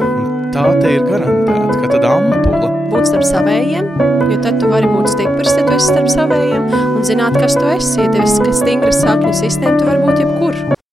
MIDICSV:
0, 0, Header, 1, 3, 480
1, 0, Start_track
1, 0, Tempo, 419580
1, 730, Time_signature, 4, 2, 24, 8
1, 12295, End_track
2, 0, Start_track
2, 0, Title_t, "Grand piano"
2, 0, Program_c, 0, 0
2, 15, Note_on_c, 0, 71, 81
2, 23, Note_on_c, 0, 59, 64
2, 689, Note_off_c, 0, 71, 0
2, 694, Note_off_c, 0, 59, 0
2, 734, Note_on_c, 0, 73, 92
2, 743, Note_on_c, 0, 61, 72
2, 955, Note_off_c, 0, 73, 0
2, 959, Note_off_c, 0, 61, 0
2, 974, Note_on_c, 0, 71, 85
2, 983, Note_on_c, 0, 59, 67
2, 1423, Note_off_c, 0, 71, 0
2, 1428, Note_off_c, 0, 59, 0
2, 1451, Note_on_c, 0, 69, 85
2, 1460, Note_on_c, 0, 57, 66
2, 1673, Note_off_c, 0, 69, 0
2, 1677, Note_off_c, 0, 57, 0
2, 1691, Note_on_c, 0, 68, 94
2, 1700, Note_on_c, 0, 56, 68
2, 1913, Note_off_c, 0, 68, 0
2, 1918, Note_off_c, 0, 56, 0
2, 1933, Note_on_c, 0, 71, 80
2, 1941, Note_on_c, 0, 59, 62
2, 2154, Note_off_c, 0, 71, 0
2, 2158, Note_off_c, 0, 59, 0
2, 2171, Note_on_c, 0, 73, 85
2, 2179, Note_on_c, 0, 61, 62
2, 2388, Note_off_c, 0, 73, 0
2, 2397, Note_off_c, 0, 61, 0
2, 2405, Note_on_c, 0, 73, 98
2, 2415, Note_on_c, 0, 61, 66
2, 2630, Note_off_c, 0, 73, 0
2, 2635, Note_off_c, 0, 61, 0
2, 2651, Note_on_c, 0, 74, 86
2, 2660, Note_on_c, 0, 62, 65
2, 2873, Note_off_c, 0, 74, 0
2, 2878, Note_off_c, 0, 62, 0
2, 2892, Note_on_c, 0, 76, 82
2, 2901, Note_on_c, 0, 64, 63
2, 3342, Note_off_c, 0, 76, 0
2, 3347, Note_off_c, 0, 64, 0
2, 3372, Note_on_c, 0, 74, 85
2, 3381, Note_on_c, 0, 62, 68
2, 3593, Note_off_c, 0, 74, 0
2, 3598, Note_off_c, 0, 62, 0
2, 3611, Note_on_c, 0, 73, 73
2, 3620, Note_on_c, 0, 61, 65
2, 3833, Note_off_c, 0, 73, 0
2, 3837, Note_off_c, 0, 61, 0
2, 3850, Note_on_c, 0, 74, 80
2, 3860, Note_on_c, 0, 62, 60
2, 4527, Note_off_c, 0, 74, 0
2, 4532, Note_off_c, 0, 62, 0
2, 4573, Note_on_c, 0, 73, 89
2, 4583, Note_on_c, 0, 61, 72
2, 4794, Note_off_c, 0, 73, 0
2, 4799, Note_off_c, 0, 61, 0
2, 4812, Note_on_c, 0, 71, 79
2, 4821, Note_on_c, 0, 59, 67
2, 5263, Note_off_c, 0, 71, 0
2, 5267, Note_off_c, 0, 59, 0
2, 5288, Note_on_c, 0, 69, 82
2, 5299, Note_on_c, 0, 57, 63
2, 5511, Note_off_c, 0, 69, 0
2, 5517, Note_off_c, 0, 57, 0
2, 5526, Note_on_c, 0, 68, 90
2, 5535, Note_on_c, 0, 56, 61
2, 5750, Note_off_c, 0, 68, 0
2, 5755, Note_off_c, 0, 56, 0
2, 5772, Note_on_c, 0, 71, 79
2, 5781, Note_on_c, 0, 59, 68
2, 5993, Note_off_c, 0, 71, 0
2, 5998, Note_off_c, 0, 59, 0
2, 6008, Note_on_c, 0, 73, 82
2, 6018, Note_on_c, 0, 61, 63
2, 6231, Note_off_c, 0, 73, 0
2, 6236, Note_off_c, 0, 61, 0
2, 6248, Note_on_c, 0, 73, 101
2, 6257, Note_on_c, 0, 61, 77
2, 6471, Note_off_c, 0, 73, 0
2, 6476, Note_off_c, 0, 61, 0
2, 6490, Note_on_c, 0, 71, 88
2, 6498, Note_on_c, 0, 59, 65
2, 6712, Note_off_c, 0, 71, 0
2, 6717, Note_off_c, 0, 59, 0
2, 6731, Note_on_c, 0, 73, 89
2, 6740, Note_on_c, 0, 61, 64
2, 7182, Note_off_c, 0, 73, 0
2, 7186, Note_off_c, 0, 61, 0
2, 7212, Note_on_c, 0, 71, 91
2, 7221, Note_on_c, 0, 59, 70
2, 7433, Note_off_c, 0, 71, 0
2, 7438, Note_off_c, 0, 59, 0
2, 7451, Note_on_c, 0, 69, 82
2, 7460, Note_on_c, 0, 57, 66
2, 7673, Note_off_c, 0, 69, 0
2, 7678, Note_off_c, 0, 57, 0
2, 7693, Note_on_c, 0, 71, 88
2, 7702, Note_on_c, 0, 59, 63
2, 8368, Note_off_c, 0, 71, 0
2, 8373, Note_off_c, 0, 59, 0
2, 8410, Note_on_c, 0, 73, 96
2, 8419, Note_on_c, 0, 61, 71
2, 8633, Note_off_c, 0, 73, 0
2, 8637, Note_off_c, 0, 61, 0
2, 8651, Note_on_c, 0, 71, 86
2, 8661, Note_on_c, 0, 59, 64
2, 9102, Note_off_c, 0, 71, 0
2, 9107, Note_off_c, 0, 59, 0
2, 9129, Note_on_c, 0, 69, 83
2, 9139, Note_on_c, 0, 57, 68
2, 9352, Note_off_c, 0, 69, 0
2, 9357, Note_off_c, 0, 57, 0
2, 9372, Note_on_c, 0, 68, 98
2, 9381, Note_on_c, 0, 56, 70
2, 9593, Note_off_c, 0, 68, 0
2, 9598, Note_off_c, 0, 56, 0
2, 9613, Note_on_c, 0, 71, 82
2, 9623, Note_on_c, 0, 59, 64
2, 9834, Note_off_c, 0, 71, 0
2, 9839, Note_off_c, 0, 59, 0
2, 9853, Note_on_c, 0, 73, 88
2, 9863, Note_on_c, 0, 61, 64
2, 10073, Note_off_c, 0, 73, 0
2, 10079, Note_off_c, 0, 61, 0
2, 10090, Note_on_c, 0, 73, 100
2, 10099, Note_on_c, 0, 61, 72
2, 10312, Note_off_c, 0, 73, 0
2, 10317, Note_off_c, 0, 61, 0
2, 10331, Note_on_c, 0, 74, 87
2, 10341, Note_on_c, 0, 62, 67
2, 10553, Note_off_c, 0, 74, 0
2, 10558, Note_off_c, 0, 62, 0
2, 10570, Note_on_c, 0, 76, 87
2, 10580, Note_on_c, 0, 64, 64
2, 11021, Note_off_c, 0, 76, 0
2, 11027, Note_off_c, 0, 64, 0
2, 11050, Note_on_c, 0, 74, 86
2, 11059, Note_on_c, 0, 62, 69
2, 11272, Note_off_c, 0, 74, 0
2, 11277, Note_off_c, 0, 62, 0
2, 11288, Note_on_c, 0, 73, 77
2, 11297, Note_on_c, 0, 61, 66
2, 11511, Note_off_c, 0, 73, 0
2, 11516, Note_off_c, 0, 61, 0
2, 11528, Note_on_c, 0, 74, 84
2, 11538, Note_on_c, 0, 62, 63
2, 12206, Note_off_c, 0, 74, 0
2, 12211, Note_off_c, 0, 62, 0
2, 12250, Note_on_c, 0, 73, 92
2, 12259, Note_on_c, 0, 61, 69
2, 12295, Note_off_c, 0, 61, 0
2, 12295, Note_off_c, 0, 73, 0
2, 12295, End_track
3, 0, Start_track
3, 0, Title_t, "Synth keys"
3, 0, Program_c, 1, 88
3, 0, Control_c, 1, 64, 127
3, 0, Note_on_c, 1, 50, 67
3, 0, Note_on_c, 1, 59, 63
3, 0, Note_on_c, 1, 66, 75
3, 676, Note_off_c, 1, 50, 0
3, 688, Note_on_c, 1, 49, 74
3, 696, Note_off_c, 1, 59, 0
3, 717, Note_off_c, 1, 66, 0
3, 728, Note_on_c, 1, 59, 65
3, 744, Control_c, 1, 64, 0
3, 767, Note_on_c, 1, 64, 71
3, 963, Control_c, 1, 64, 127
3, 2590, Note_off_c, 1, 49, 0
3, 2606, Note_on_c, 1, 50, 69
3, 2610, Note_off_c, 1, 59, 0
3, 2631, Note_off_c, 1, 64, 0
3, 2645, Note_on_c, 1, 54, 60
3, 2668, Control_c, 1, 64, 0
3, 2685, Note_on_c, 1, 64, 76
3, 2850, Control_c, 1, 64, 127
3, 3804, Note_off_c, 1, 50, 0
3, 3824, Note_off_c, 1, 54, 0
3, 3834, Note_on_c, 1, 50, 48
3, 3844, Note_off_c, 1, 64, 0
3, 3855, Note_on_c, 1, 54, 46
3, 3874, Note_on_c, 1, 64, 59
3, 4528, Note_on_c, 1, 49, 76
3, 4562, Note_off_c, 1, 50, 0
3, 4567, Note_on_c, 1, 59, 67
3, 4572, Note_off_c, 1, 54, 0
3, 4582, Note_off_c, 1, 64, 0
3, 4582, Control_c, 1, 64, 0
3, 4608, Note_on_c, 1, 64, 77
3, 4760, Control_c, 1, 64, 127
3, 6430, Note_off_c, 1, 49, 0
3, 6450, Note_off_c, 1, 59, 0
3, 6457, Note_on_c, 1, 50, 68
3, 6471, Note_off_c, 1, 64, 0
3, 6497, Note_on_c, 1, 59, 65
3, 6504, Control_c, 1, 64, 0
3, 6537, Note_on_c, 1, 66, 82
3, 6683, Control_c, 1, 64, 127
3, 8355, Note_off_c, 1, 50, 0
3, 8368, Note_on_c, 1, 49, 75
3, 8375, Note_off_c, 1, 59, 0
3, 8396, Note_off_c, 1, 66, 0
3, 8408, Note_on_c, 1, 59, 66
3, 8427, Control_c, 1, 64, 0
3, 8448, Note_on_c, 1, 64, 72
3, 8630, Control_c, 1, 64, 127
3, 10270, Note_off_c, 1, 49, 0
3, 10286, Note_on_c, 1, 50, 72
3, 10291, Note_off_c, 1, 59, 0
3, 10311, Note_off_c, 1, 64, 0
3, 10326, Note_on_c, 1, 54, 62
3, 10345, Control_c, 1, 64, 0
3, 10365, Note_on_c, 1, 64, 77
3, 10517, Control_c, 1, 64, 127
3, 11484, Note_off_c, 1, 50, 0
3, 11504, Note_off_c, 1, 54, 0
3, 11514, Note_on_c, 1, 50, 49
3, 11524, Note_off_c, 1, 64, 0
3, 11534, Note_on_c, 1, 54, 48
3, 11554, Note_on_c, 1, 64, 60
3, 12208, Note_on_c, 1, 49, 74
3, 12242, Note_off_c, 1, 50, 0
3, 12248, Note_on_c, 1, 59, 67
3, 12252, Note_off_c, 1, 54, 0
3, 12262, Note_off_c, 1, 64, 0
3, 12264, Control_c, 1, 64, 0
3, 12295, Note_off_c, 1, 49, 0
3, 12295, Note_off_c, 1, 59, 0
3, 12295, End_track
0, 0, End_of_file